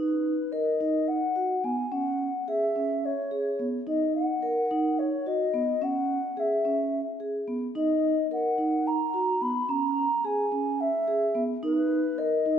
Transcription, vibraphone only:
0.00 0.31 D#4 medium
0.52 0.70 A#4 medium
0.80 1.15 D#4 medium
1.36 1.53 F#4 medium
1.64 1.81 B3 medium
1.92 2.26 C#4 medium
2.48 2.65 G#4 medium
2.76 3.10 C#4 medium
3.31 3.49 G#4 medium
3.59 3.77 B3 medium
3.87 4.21 D#4 medium
4.43 4.60 A#4 medium
4.71 5.05 D#4 medium
5.26 5.43 F#4 medium
5.54 5.71 B3 medium
5.82 6.16 C#4 medium
6.37 6.54 G#4 medium
6.65 6.99 C#4 medium
7.20 7.37 G#4 medium
7.48 7.65 B3 medium
7.75 8.10 D#4 medium
8.31 8.48 A#4 medium
8.58 8.93 D#4 medium
9.14 9.31 F#4 medium
9.42 9.59 B3 medium
9.69 10.03 C#4 medium
10.24 10.42 G#4 medium
10.52 10.86 C#4 medium
11.08 11.25 G#4 medium
11.35 11.52 B3 medium
11.63 11.97 D#4 medium
12.18 12.35 A#4 medium
12.46 12.58 D#4 medium

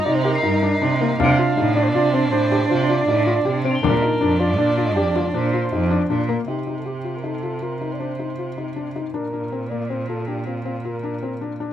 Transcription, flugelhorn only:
0.05 0.17 D5 medium
0.15 0.25 C5 medium
0.24 0.81 A#4 medium
1.20 1.72 F5 medium
1.75 1.85 D5 medium
1.83 1.90 C5 medium
1.88 2.13 D5 medium
2.31 2.67 C5 medium
2.69 2.87 C5 medium
2.88 3.60 D5 medium
3.83 4.42 A#4 medium
4.40 4.88 D5 medium
4.86 4.96 D#5 medium
4.97 5.36 D5 medium
5.34 6.10 C5 medium
6.49 6.77 G4 soft
6.78 6.87 A4 soft
6.86 7.18 G4 soft
7.17 7.25 A#4 soft
7.23 7.64 A4 medium
7.62 7.95 A#4 medium
7.93 8.01 D5 soft
8.00 8.57 C5 medium
9.14 9.71 A#4 medium
9.70 9.91 D5 medium
9.90 10.09 C5 medium
10.09 10.29 A4 medium
10.28 10.47 G4 medium
10.47 10.65 F4 medium
10.66 10.87 F4 medium
10.85 11.42 A#4 medium

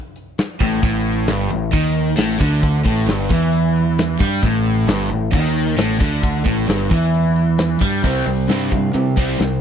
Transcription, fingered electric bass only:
0.61 0.82 A1 medium
0.83 1.25 A1 medium
1.28 1.49 G1 medium
1.50 1.71 A1 medium
1.73 2.15 D#2 loud
2.19 2.39 A1 medium
2.40 2.82 D2 loud
2.85 3.06 A1 medium
3.07 3.28 G1 medium
3.30 4.16 E2 medium
4.20 4.41 G2 medium
4.43 4.85 A1 loud
4.87 5.09 G1 loud
5.10 5.31 A1 medium
5.33 5.75 D#2 loud
5.77 5.98 A1 medium
6.01 6.42 D2 medium
6.46 6.67 A1 medium
6.68 6.89 G1 medium
6.91 7.77 E2 medium
7.81 8.02 G2 medium
8.04 8.24 C2 medium
8.26 8.47 C2 medium
8.49 8.90 G2 medium
8.95 9.15 C3 medium
9.17 9.38 C2 medium
9.40 9.60 C2 medium

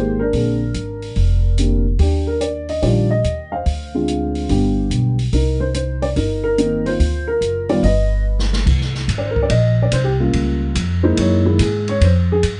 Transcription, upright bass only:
0.00 0.30 G#1 medium
0.33 0.72 A#1 medium
0.75 1.14 G#1 medium
1.16 1.96 F1 medium
1.99 2.79 D#2 medium
2.83 3.21 A#1 medium
3.24 3.63 D#2 medium
3.66 4.45 D2 medium
4.49 4.88 G1 medium
4.90 5.30 B1 medium
5.33 6.12 C2 medium
6.16 6.96 G1 medium
6.99 7.38 D2 medium
7.41 7.80 F#1 medium
7.83 8.63 G1 medium
8.66 9.07 C2 medium
9.08 9.49 G#1 medium
9.50 9.91 A#1 medium
9.92 10.32 C2 medium
10.33 10.74 C#2 medium
10.75 11.16 F2 medium
11.17 11.58 F#2 medium
11.59 12.00 G#2 medium
12.01 12.42 F2 medium
12.43 12.59 G2 medium

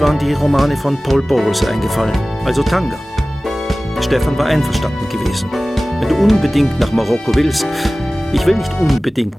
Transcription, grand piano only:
0.07 0.75 F#3 medium
0.07 0.75 F#4 medium
0.07 0.76 A4 medium
0.07 0.76 C#5 medium
0.07 0.76 E5 medium
1.37 1.71 F#3 medium
1.37 1.71 F#4 medium
1.37 1.71 A4 medium
1.37 1.71 C#5 medium
1.37 1.71 E5 loud
1.88 2.06 F#3 medium
1.88 2.06 F#4 medium
1.88 2.06 A4 medium
1.88 2.06 C#5 medium
1.88 2.07 E5 loud
2.13 2.82 A3 medium
2.13 2.82 E4 medium
2.13 2.82 G4 medium
2.13 2.82 B4 medium
2.13 2.83 C#5 medium
3.44 3.78 A3 loud
3.44 3.79 E4 medium
3.44 3.79 G4 medium
3.44 3.79 B4 medium
3.44 3.79 C#5 loud
3.96 4.79 B3 loud
3.96 4.80 F#4 medium
3.96 4.80 A4 medium
3.96 4.80 C#5 medium
3.96 4.80 D5 loud
5.52 5.86 B3 medium
5.52 5.86 F#4 medium
5.52 5.87 A4 medium
5.52 5.87 C#5 medium
5.52 5.87 D5 loud
6.03 6.21 B3 medium
6.03 6.21 F#4 medium
6.03 6.21 A4 medium
6.03 6.21 C#5 medium
6.03 6.22 E5 medium
6.30 6.98 E3 medium
6.30 6.99 D4 medium
6.30 6.98 E4 medium
6.30 6.99 G4 medium
6.30 6.99 D5 medium
7.59 8.10 E3 loud
7.59 8.11 D4 medium
7.59 8.11 E4 medium
7.59 8.11 G4 medium
7.59 8.11 D5 loud
8.37 8.98 F#3 medium
8.37 8.98 F#4 medium
8.37 8.98 A4 medium
8.37 8.98 C#5 medium
8.37 8.98 E5 medium

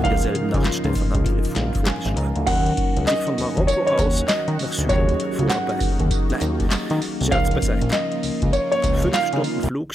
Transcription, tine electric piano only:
0.03 2.43 F3 medium
0.03 2.43 C#4 medium
0.03 2.43 D#4 medium
0.03 2.44 A#4 medium
1.57 1.85 F5 medium
1.87 2.15 G#5 medium
2.17 2.45 A#5 medium
2.46 4.85 F#3 medium
2.46 4.85 C#4 medium
2.46 4.86 D#4 medium
2.46 4.86 A#4 medium
4.89 7.28 F#3 medium
4.89 7.28 C#4 medium
4.89 7.28 D#4 medium
4.89 4.98 G4 medium
4.98 7.32 G#4 medium
7.31 9.69 F3 medium
7.31 9.69 C#4 medium
7.31 9.69 D#4 medium
7.31 9.69 A#4 medium

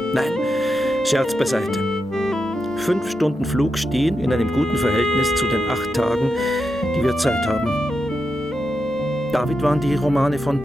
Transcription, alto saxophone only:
0.00 0.18 A4 loud
0.16 0.38 A#4 medium
0.36 1.26 C5 loud
1.25 1.49 A#4 medium
1.48 1.70 G4 medium
1.68 1.99 A4 loud
2.11 2.34 G4 medium
2.33 2.56 E4 medium
2.54 3.40 F4 medium
4.27 5.90 G#4 loud
5.95 6.38 A#4 medium
6.37 6.62 B4 medium
6.60 6.84 C#5 medium
6.82 7.03 C5 medium
7.03 7.26 D5 medium
7.24 7.48 F5 medium
7.46 7.65 E5 medium
7.66 7.91 D5 medium
7.90 8.10 A#4 medium
8.09 8.54 A4 medium
8.52 9.43 C5 medium
9.42 10.11 F4 medium
10.09 10.31 A4 medium
10.30 10.64 G4 medium

